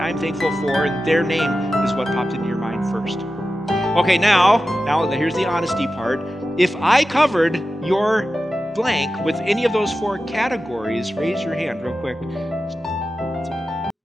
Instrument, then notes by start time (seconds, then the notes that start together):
grand piano
Already playing: B1 D5 D6
0.09 D3 G3 G4
0.40 D3 G3 G4 B5 B6
0.68 A6
0.74 B1 G5 G6
1.07 D3 G3 G4
1.39 D3 G3 G4 F5 F6
1.73 C2 E5 E6
2.06 E3 G3 G4 G5 G6
2.40 E3 G3 G4
2.72 C2
3.04 E3 G3 G4
3.38 E3 G3 G4
3.68 A1 G4 G5
3.83 A4 A5
4.03 F3 C4 F4
4.34 F3 C4 F4 B4 B5
4.67 A1 C5 C6
4.99 F3 C4 F4 A4 A5
5.34 F3 C4 F4 B4 B5
5.50 C5 C6
5.69 G1 E5 E6
6.04 D3 B3 G4 D5 D6
6.41 D3 B3 G4
6.78 G1
7.13 D3 B3 G4
7.49 D3 B3 G4
7.83 C2 C5
8.18 E3 C4 G4
8.34 D5
8.51 E5
8.85 G2 A5
9.01 G5
9.18 E3 C4 G4 E5
9.34 F5
9.51 G5
9.67 A5
9.84 D2 G5
10.18 F3 B3 G4
10.33 F5
10.84 G2 E5
11.17 F3 B3 G4 D5
11.34 E5
11.51 D5
11.84 E2 C5
12.20 E3 C4 G4
12.35 D5
12.51 E5
12.84 E2 A5
13.01 G5
13.18 E3 C4 G4 E5
13.34 F5
13.51 G5
13.68 A5
13.84 C2 G5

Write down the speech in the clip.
I'm thankful for, and their name is what popped into your mind first. Okay, now, now here's the honesty part. If I covered your blank with any of those four categories, raise your hand real quick. It's okay.